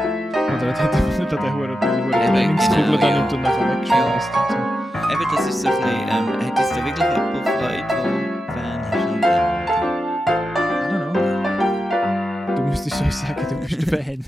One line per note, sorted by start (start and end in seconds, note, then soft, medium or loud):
0.00 0.35 F3 medium
0.00 0.32 A4 medium
0.00 0.31 E5 medium
0.04 0.35 A3 soft
0.04 0.35 E4 medium
0.34 0.76 D#4 medium
0.34 0.76 G4 medium
0.34 0.76 C5 medium
0.34 0.77 D#5 medium
0.48 0.87 A1 medium
0.79 1.79 D#4 medium
0.79 1.79 C5 medium
0.79 1.85 D#5 medium
0.92 1.24 G3 medium
0.92 1.24 A3 soft
0.92 1.24 C4 medium
1.37 1.76 G#2 medium
1.81 2.13 F#3 medium
1.81 2.13 G#3 medium
1.81 2.13 A#3 medium
1.81 2.13 C4 medium
1.81 2.10 E4 medium
1.81 2.13 E5 medium
2.12 2.54 F4 medium
2.12 2.54 A4 medium
2.12 2.54 A#4 medium
2.12 2.57 F5 loud
2.26 2.65 G2 medium
2.26 2.65 G3 medium
2.57 2.99 A4 medium
2.57 2.99 F5 medium
2.57 3.02 A5 medium
2.70 3.02 F3 medium
2.70 3.02 G3 medium
2.70 3.02 A3 medium
2.70 3.02 A#3 soft
2.70 3.02 C4 medium
3.01 3.43 F4 medium
3.01 3.43 A#4 medium
3.01 3.47 F5 loud
3.16 3.54 D2 medium
3.45 3.87 G4 medium
3.45 3.88 A#4 medium
3.45 3.86 G5 loud
3.60 3.91 F3 medium
3.60 3.91 G3 medium
3.60 3.91 A3 medium
3.60 3.91 A#3 medium
3.60 3.92 C4 medium
3.90 4.32 A#4 medium
3.90 4.32 C#5 medium
3.90 4.32 F5 medium
3.90 4.35 A#5 loud
4.06 4.44 A#1 medium
4.34 5.00 C#5 medium
4.34 5.00 G#5 medium
4.34 5.00 C#6 medium
4.49 4.80 G#3 medium
4.49 4.80 A#3 medium
4.49 4.80 C4 medium
4.49 4.80 C#4 medium
4.94 5.32 A1 medium
5.03 5.16 D#6 medium
5.15 5.25 C#6 medium
5.24 5.31 C6 medium
5.30 5.37 C#6 medium
5.36 5.69 G3 medium
5.36 5.69 A3 soft
5.36 5.69 B3 soft
5.36 5.69 C#4 soft
5.36 5.45 E4 medium
5.36 5.69 F#4 medium
5.36 5.43 E5 medium
5.66 6.09 G4 medium
5.66 6.09 A#4 medium
5.66 6.09 C5 medium
5.66 6.11 G5 loud
5.82 6.21 G#2 medium
5.82 6.21 C4 medium
6.11 6.53 A#4 medium
6.11 6.53 G5 medium
6.11 6.57 A#5 medium
6.26 6.58 G#3 medium
6.26 6.58 A#3 soft
6.26 6.58 C4 soft
6.26 6.58 D4 soft
6.26 6.56 G4 medium
6.56 6.98 G4 medium
6.56 6.98 C5 medium
6.56 7.02 G5 loud
6.70 7.09 D#2 medium
7.00 7.43 F4 medium
7.00 7.43 C5 medium
7.00 7.42 F5 loud
7.15 7.46 G#3 soft
7.15 7.46 A#3 soft
7.15 7.46 C4 soft
7.15 7.46 D4 soft
7.15 7.47 G4 medium
7.46 7.87 E4 medium
7.46 7.88 G4 medium
7.46 7.88 C#5 medium
7.46 7.87 E5 medium
7.60 7.98 A1 medium
7.90 8.90 E4 medium
7.90 8.89 C#5 medium
7.90 8.91 E5 medium
8.03 8.35 F3 medium
8.03 8.35 G3 medium
8.03 8.35 A3 soft
8.03 8.35 C#4 medium
8.48 8.87 E1 medium
8.92 9.24 F3 medium
8.92 9.24 G3 medium
8.92 9.24 A3 medium
8.92 9.24 C#4 medium
8.92 9.21 E4 medium
8.92 9.23 E5 medium
9.23 9.65 F4 medium
9.23 9.65 A4 medium
9.23 9.65 C5 medium
9.23 9.68 F5 loud
9.37 9.75 D2 medium
9.67 10.23 A4 medium
9.67 10.23 F5 medium
9.67 10.22 A5 medium
9.81 10.12 F3 medium
9.81 10.13 C4 medium
9.81 10.13 D4 medium
10.27 10.65 A1 medium
10.27 10.55 F4 medium
10.27 10.55 A4 medium
10.27 10.55 C5 medium
10.27 10.33 F5 loud
10.56 10.69 D4 medium
10.56 11.11 F4 medium
10.56 11.10 D5 medium
10.69 11.01 F3 medium
10.69 11.01 C4 medium
10.69 11.01 D4 medium
11.14 11.53 G2 medium
11.14 11.53 G3 medium
11.14 11.43 C4 medium
11.14 11.43 F4 medium
11.14 11.45 C5 medium
11.44 11.59 D4 medium
11.44 11.58 D5 medium
11.58 11.90 G3 medium
11.58 11.90 A#3 medium
11.58 11.90 F4 medium
11.58 11.90 G5 medium
11.63 11.88 G4 medium
11.91 12.47 F4 medium
11.91 12.75 B4 medium
11.91 12.75 D5 medium
11.91 12.74 F5 medium
12.03 12.41 G2 medium
12.47 12.78 G3 medium
12.47 12.79 B3 soft
12.47 12.79 F4 medium
12.91 13.30 C2 medium
13.36 13.67 B3 soft
13.36 13.67 C4 soft
13.36 13.67 E4 medium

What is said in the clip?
Oder hat hätte man nicht an Hure, die Hure Trainingskugel genau, da ja. nimmt und nachher wegschmeißt und so. Eben, das ist so ein bisschen. Ähm, hat jetzt da wirklich jemand Freude, der Fan ist an dem, oder? I don't know. ja. Du müsstest so sagen, du bist der Fan.